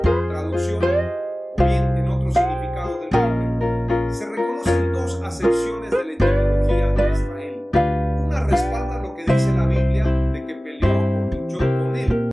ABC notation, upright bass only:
X:1
M:4/4
L:1/8
Q:"Swing" 1/4=78
K:Fm
V:1 name="Upright bass" clef=bass
F,,4 C,,2 =B,,,2 | B,,,4 F,,2 B,,,2 | G,,,4 =D,,2 =B,,,2 | C,,4 G,, =E, C, B,, |]